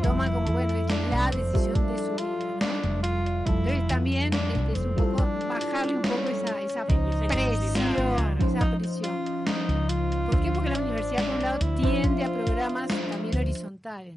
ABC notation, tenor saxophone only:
X:1
M:4/4
L:1/8
Q:1/4=70
K:F
V:1 name="Tenor saxophone"
E2 D C D F D F | E z D C D2 _D2 | _E2 F z E F E F- | F D2 E F3 z |]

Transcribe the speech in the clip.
toma como, bueno, es la decisión de su vida, ¿no? Entonces también este es un poco bajarle un poco esa esa presión, claro. esa presión. ¿Por qué? Porque la universidad, por un lado, tiende a programas también horizontales,